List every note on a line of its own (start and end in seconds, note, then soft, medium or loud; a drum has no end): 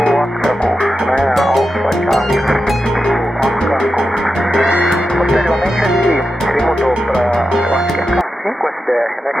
0.00 0.56 A#1 medium
0.00 0.22 G#5 loud
0.06 0.37 F3 medium
0.06 0.37 F4 medium
0.06 0.37 F5 medium
0.06 cowbell loud
0.06 high conga soft
0.06 low agogo medium
0.25 high conga soft
0.43 0.59 G#3 medium
0.43 0.59 G#4 medium
0.43 0.59 A#4 medium
0.43 cowbell medium
0.43 high conga loud
0.43 low timbale medium
0.43 low agogo loud
0.62 1.14 F2 loud
0.62 0.93 G#3 medium
0.62 0.94 G#4 medium
0.62 0.93 A#4 medium
0.62 cowbell medium
0.62 high conga soft
0.80 cowbell loud
0.80 high conga soft
0.80 low agogo medium
0.99 1.30 G#3 medium
0.99 1.30 G#4 medium
0.99 1.31 A#4 medium
0.99 high conga soft
0.99 low agogo loud
1.18 2.05 F2 loud
1.18 cowbell medium
1.18 high conga medium
1.18 low timbale medium
1.18 low agogo medium
1.36 1.67 F3 loud
1.36 1.68 F4 loud
1.36 1.55 C#5 loud
1.36 1.68 F5 medium
1.36 cowbell medium
1.36 high conga medium
1.54 2.08 D#5 medium
1.54 cowbell loud
1.54 high conga soft
1.54 low agogo loud
1.74 1.90 G#3 medium
1.74 1.90 G#4 medium
1.74 1.90 C5 medium
1.74 high conga soft
1.92 2.07 F3 medium
1.92 2.08 F4 medium
1.92 2.08 F5 medium
1.92 cowbell medium
1.92 high conga loud
1.92 low timbale medium
1.92 low agogo medium
2.11 2.63 C2 loud
2.11 2.42 G#3 medium
2.11 2.42 G#4 medium
2.11 2.42 C5 medium
2.11 2.30 F5 loud
2.11 cowbell medium
2.11 high conga soft
2.29 2.66 G5 medium
2.29 cowbell loud
2.29 high conga soft
2.29 low conga medium
2.29 low agogo loud
2.48 2.80 G#3 medium
2.48 2.80 G#4 medium
2.48 2.80 C5 medium
2.48 high conga soft
2.48 low conga medium
2.48 low agogo medium
2.67 3.55 A#1 loud
2.67 3.21 G#5 medium
2.67 cowbell medium
2.67 high conga medium
2.67 low timbale medium
2.85 3.01 G#3 medium
2.85 3.01 G#4 medium
2.85 3.01 A#4 medium
2.85 cowbell medium
2.85 high conga medium
2.85 low agogo loud
3.04 3.35 F3 medium
3.04 3.36 F4 medium
3.04 3.36 F5 medium
3.04 cowbell loud
3.04 high conga soft
3.04 low agogo medium
3.25 high conga soft
3.42 3.58 G#3 medium
3.42 3.58 G#4 medium
3.42 3.58 A#4 medium
3.42 cowbell medium
3.42 high conga loud
3.42 low timbale medium
3.42 low agogo loud
3.61 4.13 F2 loud
3.61 3.91 G#3 medium
3.61 3.92 G#4 medium
3.61 3.92 A#4 medium
3.61 cowbell medium
3.61 high conga soft
3.61 high timbale medium
3.80 cowbell loud
3.80 high conga soft
3.80 low timbale loud
3.80 low agogo medium
3.97 4.28 G#3 medium
3.97 4.28 G#4 medium
3.97 4.29 A#4 medium
3.97 high conga soft
3.97 low timbale medium
3.97 low agogo loud
4.16 5.04 F2 loud
4.16 cowbell medium
4.16 high conga medium
4.16 low agogo medium
4.35 4.50 F3 medium
4.35 4.50 F4 medium
4.35 4.51 F5 loud
4.35 cowbell medium
4.35 high conga medium
4.35 low timbale loud
4.54 4.69 G#3 medium
4.54 4.69 G#4 medium
4.54 4.70 C5 medium
4.54 5.03 C5 medium
4.54 5.02 F5 loud
4.54 cowbell loud
4.54 high conga soft
4.54 low agogo loud
4.72 5.03 F3 medium
4.72 5.03 F4 medium
4.72 5.03 F5 medium
4.72 high conga soft
4.91 cowbell medium
4.91 high conga medium
4.91 low timbale medium
4.91 low agogo medium
5.05 5.10 C5 medium
5.10 5.62 C2 loud
5.10 5.40 F3 medium
5.10 5.41 F4 loud
5.10 5.30 G4 medium
5.10 5.29 A#4 medium
5.10 5.41 F5 medium
5.10 cowbell medium
5.10 high conga soft
5.29 5.46 G#4 medium
5.29 5.46 C5 loud
5.29 cowbell loud
5.29 high conga soft
5.29 low conga medium
5.29 low agogo loud
5.47 5.78 G#3 medium
5.47 5.78 G#4 medium
5.47 5.64 C5 medium
5.47 5.79 C5 medium
5.47 5.64 D#5 loud
5.47 high conga soft
5.47 low agogo medium
5.65 6.53 A#1 loud
5.65 5.83 C5 medium
5.65 5.83 D#5 loud
5.65 cowbell medium
5.65 high conga medium
5.65 low timbale medium
5.84 6.00 F3 medium
5.84 6.00 F4 loud
5.84 6.37 C#5 medium
5.84 6.00 F5 medium
5.84 6.37 F5 loud
5.84 cowbell medium
5.84 high conga medium
5.84 low agogo loud
6.02 6.33 F3 medium
6.02 6.33 F4 medium
6.02 6.33 F5 medium
6.02 cowbell loud
6.02 high conga soft
6.02 low agogo medium
6.22 high conga soft
6.40 6.56 G#3 medium
6.40 6.56 G#4 medium
6.40 6.56 A#4 medium
6.40 cowbell medium
6.40 high conga loud
6.40 low timbale medium
6.40 low agogo loud
6.59 7.11 C#2 loud
6.59 6.89 F3 medium
6.59 6.89 F4 loud
6.59 6.90 F5 loud
6.59 cowbell medium
6.59 high conga soft
6.78 cowbell loud
6.78 high conga soft
6.78 low agogo medium
6.96 7.27 G#3 medium
6.96 7.27 G#4 medium
6.96 7.27 A#4 medium
6.96 high conga soft
6.96 low agogo loud
7.15 8.02 F2 loud
7.15 cowbell medium
7.15 high conga medium
7.15 low timbale medium
7.15 low agogo medium
7.33 7.49 F3 loud
7.33 7.49 F4 medium
7.33 7.49 F5 loud
7.33 cowbell medium
7.33 high conga medium
7.51 7.68 G#3 medium
7.51 7.68 G#4 medium
7.51 8.05 C5 medium
7.51 7.68 C5 medium
7.51 8.05 F5 loud
7.51 cowbell loud
7.51 high conga soft
7.51 low agogo loud
7.71 8.01 F3 medium
7.71 8.02 F4 loud
7.71 8.02 F5 loud
7.71 high conga soft
7.89 cowbell medium
7.89 high conga loud
7.89 low timbale medium
7.89 low agogo medium
8.07 8.21 C2 loud
8.07 8.21 F3 loud
8.07 8.21 F4 loud
8.07 8.21 G4 medium
8.07 8.21 A#4 medium
8.07 8.21 F5 loud
8.07 cowbell medium
8.07 high conga soft